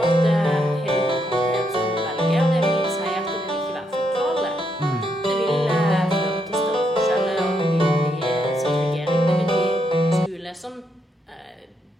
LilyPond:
<<
  \new Staff \with { instrumentName = "Harpsichord" } { \time 3/4 \key g \major \tempo 4 = 70 << { c''4 g''4 fis''4 | g''2~ g''8 r8 | b''4 g''4 e''4 | fis''2 g''4 | } \\ { c'4 d'16 e'16 fis'16 g'16 fis'16 e'16 d'16 c'16 | d'16 e'16 fis'16 e'16 d'8 c'16 b16 d'16 e'16 fis'16 g'16 | g'8 fis'8 e'8 d'8 c'8 g'8 | fis'8 e'8 d'8 c'8 b4 | } >> }
  \new Staff \with { instrumentName = "Harpsichord" } { \clef bass \time 3/4 \key g \major e8 d8 c8 b,8 a,8 e8 | g2~ g8 r8 | g16 d16 e16 fis16 g8 a16 b16 a16 g16 fis16 e16 | d8 b,16 c16 d8 e16 fis16 g8 e16 fis16 | }
>>